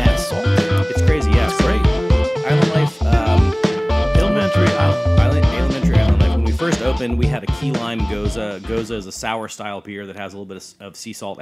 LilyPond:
<<
  \new Staff \with { instrumentName = "Alto saxophone" } { \time 4/4 \key d \dorian \tempo 4 = 117 d''8 b'4. g'8. g'8. a'8 | c''8 a'4 r8 f'32 d'32 f'16 g'16 a'8. d''8~ | d''2.~ d''8 r8 | r1 |
r1 | }
  \new Staff \with { instrumentName = "Overdriven electric guitar" } { \time 4/4 \key d \dorian <f b e'>16 r8 <f b f'>16 r16 <f b e'>16 r4 <f b e'>16 r8. <f b e'>8 | <c' f' a'>16 r8 <c' f' b'>16 r16 <c' f' a'>16 r8. <c' f' a'>16 r4 <c' f' a'>16 r16 | <f b e'>16 r8 <f b f'>16 r16 <f b e'>16 r4 <f b e'>8 r8 <f b e'>16 r16 | <c' f' a'>16 r8 <c' f' b'>16 r16 <c' f' a'>8 r8. <c' f' a'>16 r8. <c' f' a'>16 r16 |
<f b e'>8 r16 <f b f'>16 r16 <f b e'>8 r2 r16 | }
  \new Staff \with { instrumentName = "Analog synth bass" } { \clef bass \time 4/4 \key d \dorian g,,16 r16 g,16 g,16 g,16 g,16 r16 f,16 d,16 d,8 r16 b,,8 g,,16 r16 | d,16 r16 d16 d16 d16 d16 r16 d,16 f,16 f,8 r8. d,16 fis,,16 | g,,16 r16 g,16 g,16 g,16 g,16 r16 f,16 g,16 f,16 r16 b,,16 r16 b,,16 c,16 cis,16 | d,8. r16 c,16 c,16 r16 d,16 d16 r16 d16 d16 r8 d,16 fis,,16 |
g,,16 r8 b,,16 a,,16 a,,16 r16 b,,16 r2 | }
  \new DrumStaff \with { instrumentName = "Drums" } \drummode { \time 4/4 <hh bd>16 hh16 hho8 <hc hh sn>8 hho8 <hh bd>16 hh16 <hho bd>8 <hc hh sn>8 <hho bd>8 | <hh bd>16 hh16 hho8 <hc hh sn>8 hho8 <hh bd>16 hh16 <hho bd>8 <hc hh sn>8 hho8 | <hh bd>8 hho8 <hc hh sn>8 hho8 <hh bd>16 hh16 <hho bd>8 sn16 tommh16 toml16 tomfh16 | <hh bd>8 hho8 <hc hh sn>8 hh8 <hh bd>8 <hho bd>16 hh16 <hc hh sn>8 <hho bd>8 |
<hh bd>8 hho8 <hc hh sn>8 hh8 r4 r4 | }
>>